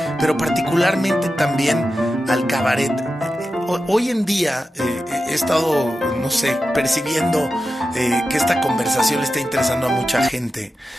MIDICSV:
0, 0, Header, 1, 2, 480
1, 0, Start_track
1, 0, Key_signature, -1, "major"
1, 0, Tempo, 599401
1, 870, Time_signature, 2, 2, 24, 8
1, 2316, Tempo, 628931
1, 4236, Tempo, 594648
1, 8173, End_track
2, 0, Start_track
2, 0, Title_t, "Grand piano"
2, 0, Program_c, 0, 0
2, 0, Note_on_c, 0, 76, 73
2, 45, Note_on_c, 0, 50, 52
2, 125, Note_off_c, 0, 76, 0
2, 150, Note_on_c, 0, 79, 65
2, 152, Note_on_c, 0, 48, 56
2, 153, Note_off_c, 0, 50, 0
2, 266, Note_off_c, 0, 48, 0
2, 276, Note_on_c, 0, 46, 55
2, 294, Note_off_c, 0, 79, 0
2, 388, Note_off_c, 0, 46, 0
2, 389, Note_on_c, 0, 77, 76
2, 397, Note_on_c, 0, 48, 54
2, 508, Note_off_c, 0, 48, 0
2, 516, Note_on_c, 0, 50, 56
2, 605, Note_off_c, 0, 77, 0
2, 627, Note_off_c, 0, 50, 0
2, 644, Note_on_c, 0, 76, 76
2, 649, Note_on_c, 0, 52, 61
2, 754, Note_off_c, 0, 52, 0
2, 760, Note_on_c, 0, 48, 56
2, 784, Note_off_c, 0, 76, 0
2, 869, Note_off_c, 0, 48, 0
2, 876, Note_on_c, 0, 74, 76
2, 878, Note_on_c, 0, 53, 66
2, 987, Note_on_c, 0, 52, 51
2, 988, Note_off_c, 0, 53, 0
2, 1088, Note_off_c, 0, 74, 0
2, 1101, Note_off_c, 0, 52, 0
2, 1103, Note_on_c, 0, 50, 55
2, 1104, Note_on_c, 0, 77, 72
2, 1218, Note_off_c, 0, 50, 0
2, 1227, Note_on_c, 0, 48, 59
2, 1340, Note_off_c, 0, 48, 0
2, 1344, Note_off_c, 0, 77, 0
2, 1345, Note_on_c, 0, 76, 76
2, 1346, Note_on_c, 0, 46, 59
2, 1459, Note_off_c, 0, 46, 0
2, 1461, Note_on_c, 0, 45, 57
2, 1489, Note_off_c, 0, 76, 0
2, 1577, Note_off_c, 0, 45, 0
2, 1578, Note_on_c, 0, 74, 67
2, 1586, Note_on_c, 0, 46, 65
2, 1700, Note_off_c, 0, 46, 0
2, 1709, Note_on_c, 0, 48, 57
2, 1817, Note_off_c, 0, 48, 0
2, 1823, Note_off_c, 0, 74, 0
2, 1829, Note_on_c, 0, 48, 61
2, 1829, Note_on_c, 0, 72, 72
2, 1943, Note_off_c, 0, 48, 0
2, 1944, Note_on_c, 0, 46, 56
2, 2062, Note_off_c, 0, 46, 0
2, 2071, Note_off_c, 0, 72, 0
2, 2075, Note_on_c, 0, 45, 49
2, 2075, Note_on_c, 0, 77, 67
2, 2189, Note_off_c, 0, 45, 0
2, 2200, Note_on_c, 0, 46, 53
2, 2313, Note_off_c, 0, 46, 0
2, 2316, Note_on_c, 0, 76, 60
2, 2317, Note_off_c, 0, 77, 0
2, 2322, Note_on_c, 0, 48, 47
2, 2430, Note_off_c, 0, 48, 0
2, 2441, Note_on_c, 0, 50, 50
2, 2528, Note_off_c, 0, 76, 0
2, 2550, Note_off_c, 0, 50, 0
2, 2557, Note_on_c, 0, 76, 65
2, 2560, Note_on_c, 0, 52, 47
2, 2670, Note_off_c, 0, 52, 0
2, 2687, Note_on_c, 0, 55, 44
2, 2772, Note_off_c, 0, 76, 0
2, 2795, Note_off_c, 0, 55, 0
2, 2801, Note_on_c, 0, 53, 43
2, 2803, Note_on_c, 0, 69, 35
2, 2804, Note_on_c, 0, 65, 36
2, 2804, Note_on_c, 0, 77, 55
2, 3139, Note_off_c, 0, 53, 0
2, 3189, Note_off_c, 0, 65, 0
2, 3189, Note_off_c, 0, 69, 0
2, 3500, Note_off_c, 0, 77, 0
2, 3767, Note_on_c, 0, 41, 53
2, 3767, Note_on_c, 0, 72, 61
2, 3882, Note_off_c, 0, 41, 0
2, 3897, Note_on_c, 0, 65, 38
2, 3909, Note_off_c, 0, 72, 0
2, 4008, Note_on_c, 0, 77, 59
2, 4013, Note_on_c, 0, 60, 34
2, 4015, Note_off_c, 0, 65, 0
2, 4127, Note_on_c, 0, 65, 40
2, 4131, Note_off_c, 0, 60, 0
2, 4215, Note_off_c, 0, 77, 0
2, 4239, Note_off_c, 0, 65, 0
2, 4241, Note_on_c, 0, 76, 63
2, 4242, Note_on_c, 0, 41, 54
2, 4357, Note_off_c, 0, 41, 0
2, 4368, Note_on_c, 0, 65, 42
2, 4386, Note_off_c, 0, 76, 0
2, 4488, Note_on_c, 0, 58, 43
2, 4488, Note_on_c, 0, 74, 71
2, 4491, Note_off_c, 0, 65, 0
2, 4607, Note_on_c, 0, 65, 41
2, 4612, Note_off_c, 0, 58, 0
2, 4703, Note_off_c, 0, 74, 0
2, 4723, Note_on_c, 0, 72, 73
2, 4726, Note_off_c, 0, 65, 0
2, 4726, Note_on_c, 0, 40, 56
2, 4843, Note_off_c, 0, 40, 0
2, 4857, Note_on_c, 0, 60, 38
2, 4941, Note_off_c, 0, 72, 0
2, 4970, Note_on_c, 0, 58, 38
2, 4978, Note_off_c, 0, 60, 0
2, 5085, Note_on_c, 0, 60, 43
2, 5094, Note_on_c, 0, 74, 64
2, 5095, Note_off_c, 0, 58, 0
2, 5211, Note_off_c, 0, 74, 0
2, 5212, Note_off_c, 0, 60, 0
2, 5212, Note_on_c, 0, 58, 40
2, 5212, Note_on_c, 0, 76, 72
2, 5262, Note_on_c, 0, 74, 57
2, 5265, Note_off_c, 0, 76, 0
2, 5315, Note_on_c, 0, 76, 73
2, 5318, Note_off_c, 0, 74, 0
2, 5332, Note_on_c, 0, 60, 42
2, 5336, Note_off_c, 0, 58, 0
2, 5456, Note_off_c, 0, 60, 0
2, 5456, Note_on_c, 0, 72, 47
2, 5567, Note_on_c, 0, 70, 50
2, 5578, Note_off_c, 0, 72, 0
2, 5654, Note_off_c, 0, 76, 0
2, 5682, Note_on_c, 0, 77, 75
2, 5687, Note_on_c, 0, 41, 56
2, 5688, Note_off_c, 0, 70, 0
2, 5804, Note_off_c, 0, 41, 0
2, 5813, Note_on_c, 0, 60, 44
2, 5901, Note_off_c, 0, 77, 0
2, 5930, Note_on_c, 0, 82, 77
2, 5935, Note_on_c, 0, 57, 40
2, 5937, Note_off_c, 0, 60, 0
2, 6051, Note_on_c, 0, 60, 44
2, 6058, Note_off_c, 0, 57, 0
2, 6169, Note_off_c, 0, 82, 0
2, 6170, Note_off_c, 0, 60, 0
2, 6171, Note_on_c, 0, 40, 54
2, 6171, Note_on_c, 0, 81, 64
2, 6286, Note_off_c, 0, 40, 0
2, 6297, Note_on_c, 0, 60, 46
2, 6385, Note_off_c, 0, 81, 0
2, 6418, Note_off_c, 0, 60, 0
2, 6422, Note_on_c, 0, 79, 82
2, 6426, Note_on_c, 0, 58, 47
2, 6540, Note_on_c, 0, 60, 52
2, 6542, Note_off_c, 0, 58, 0
2, 6630, Note_off_c, 0, 79, 0
2, 6652, Note_off_c, 0, 60, 0
2, 6653, Note_on_c, 0, 77, 88
2, 6656, Note_on_c, 0, 41, 67
2, 6767, Note_off_c, 0, 41, 0
2, 6769, Note_off_c, 0, 77, 0
2, 6772, Note_on_c, 0, 60, 47
2, 6781, Note_on_c, 0, 79, 74
2, 6883, Note_on_c, 0, 57, 47
2, 6884, Note_on_c, 0, 81, 75
2, 6893, Note_off_c, 0, 79, 0
2, 6894, Note_off_c, 0, 60, 0
2, 7004, Note_off_c, 0, 81, 0
2, 7009, Note_off_c, 0, 57, 0
2, 7015, Note_on_c, 0, 60, 54
2, 7017, Note_on_c, 0, 79, 73
2, 7128, Note_on_c, 0, 81, 90
2, 7130, Note_off_c, 0, 79, 0
2, 7132, Note_on_c, 0, 57, 54
2, 7135, Note_off_c, 0, 60, 0
2, 7252, Note_off_c, 0, 57, 0
2, 7256, Note_on_c, 0, 60, 51
2, 7368, Note_on_c, 0, 72, 54
2, 7374, Note_off_c, 0, 60, 0
2, 7489, Note_off_c, 0, 72, 0
2, 7494, Note_on_c, 0, 69, 53
2, 7568, Note_off_c, 0, 81, 0
2, 7594, Note_on_c, 0, 76, 93
2, 7598, Note_on_c, 0, 40, 72
2, 7606, Note_off_c, 0, 69, 0
2, 7713, Note_off_c, 0, 40, 0
2, 7727, Note_on_c, 0, 64, 48
2, 7834, Note_off_c, 0, 76, 0
2, 7847, Note_off_c, 0, 64, 0
2, 7850, Note_on_c, 0, 79, 80
2, 7855, Note_on_c, 0, 55, 49
2, 7970, Note_on_c, 0, 64, 56
2, 7971, Note_off_c, 0, 55, 0
2, 8060, Note_off_c, 0, 79, 0
2, 8083, Note_off_c, 0, 64, 0
2, 8085, Note_on_c, 0, 77, 86
2, 8089, Note_on_c, 0, 48, 74
2, 8173, Note_off_c, 0, 48, 0
2, 8173, Note_off_c, 0, 77, 0
2, 8173, End_track
0, 0, End_of_file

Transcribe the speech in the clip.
pero particularmente también al cabaret. Hoy en día eh, he estado, no sé, percibiendo eh, que esta conversación le está interesando a mucha gente.